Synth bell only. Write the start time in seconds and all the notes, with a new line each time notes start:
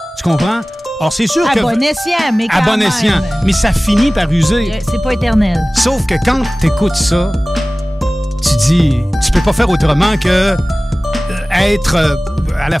Already playing: E5 E6
0.29 D5 D6
0.85 C5 C6
1.29 D5 D6
1.97 G5 G6
2.19 A5 A6
2.53 G5 G6
2.86 A5 A6
3.08 D5 D6
3.31 F5 F6
3.53 E5 E6
3.87 D5 D6
4.43 C5 C6
4.87 D5 D6
5.55 G5 G6
5.78 A5 A6
6.11 G5 G6
6.45 A5 A6
6.66 D5 D6
6.90 F5 F6
7.11 E5 E6
7.46 D5 D6
8.02 C5 C6
8.46 D5 D6
9.13 G5 G6
9.36 A5 A6
9.69 G5 G6
10.02 A5 A6
10.25 D5 D6
10.47 F5 F6
10.69 E5 E6
11.04 D5 D6
11.59 C5 C6
12.04 D5 D6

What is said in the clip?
Tu comprends? Alors c'est sûr À que bon escient, mais quand à bon même. mais ça finit par user. Euh, C'est pas éternel. Sauf que quand tu écoutes ça, tu dis, tu peux pas faire autrement que euh, être euh, à la